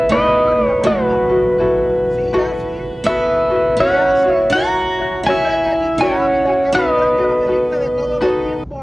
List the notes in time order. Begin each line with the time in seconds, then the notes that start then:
Already playing: E4 E5
0.09 B3 D#4 E4 G#4 B4 D#5
0.14 B4
0.61 A3
0.68 C#5
0.84 F#3 E4 F#4 A4 B4
0.89 F#4
1.29 E4 F#4 A4
1.58 E4 F#4 A4 B4
2.33 E4 F#4 A4 B4
3.04 B3 E4 F#4 A4 B4 E5
3.09 B4
3.50 E4 F#4 A4
3.77 C#4 E4 F#4 A#4 C#5 F#5
3.83 C#5
4.24 E4 F#4 C#5
4.30 B3
4.36 E5
4.50 F#4 A#4 A#5
4.54 E4 F#4 C#5 F#5
4.99 E4 F#4 C#5
5.23 E4 G#5
5.27 E4 F#4 A#4 C#5 E5
5.98 C#4 E4 F#4 A#4 F#5
6.02 C#5
6.45 E4 F#4 C#5
6.73 B3 D#4 F#4 A4 B4 D#5
6.79 B4
7.18 D#4 F#4 A4
7.47 D#4 F#4 A4 B4
8.21 D#4 F#4 A4 B4